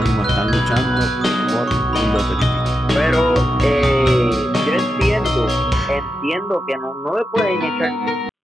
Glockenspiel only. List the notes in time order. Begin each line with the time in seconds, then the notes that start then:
0.02 E6
0.24 F#6
0.48 G#6
0.72 F#6
0.97 F#6
1.21 D#6
1.68 C#6
1.93 B5
2.16 E6
2.39 D#6
3.36 C#6
3.83 D#6
4.06 E6
4.55 C#6
5.01 A#5
5.27 E6
5.49 C#6
5.73 B5